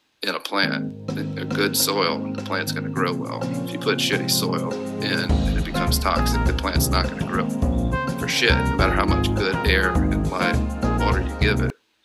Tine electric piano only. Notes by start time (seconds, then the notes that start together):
0.63 D#3 G#3 A#3 C4
1.08 D#3 G#3 A#3 C4
1.50 D#3 G#3 A#3 C4
2.09 D#3 G#3 A#3 C4
2.67 D#3 G#3 A#3 C4
2.96 C#3 F3 A#3 C4
3.41 C#3 F3 A#3 C4
3.83 C#3 F3 A#3 C4
4.13 C3 F3 G#3 C4
4.42 C3 F3 G#3 C4
5.00 C3 F3 G#3 C4
5.29 D#3 G#3 A#3 C4
5.74 D#3 G#3 A#3 C4
6.16 D#3 G#3 A#3 C4
6.75 D#3 G#3 A#3 C4
7.33 D#3 G#3 A#3 C4
7.62 F3 A#3 C4 C#4
8.07 F3 A#3 C4 C#4
8.49 F3 A#3 C4 C#4
8.79 F3 G#3 C4 F4
9.08 F3 G#3 C4 F4
9.66 F3 G#3 C4 F4
9.95 G#3 A#3 C4 D#4
10.40 G#3 A#3 C4 D#4
10.82 G#3 A#3 C4 D#4
11.41 G#3 A#3 C4 D#4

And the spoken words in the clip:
in a plant. A good soil, the plant's going to grow well. If you put shitty soil in and it becomes toxic, the plant's not going to grow for shit. No matter how much good air and light, water you give it,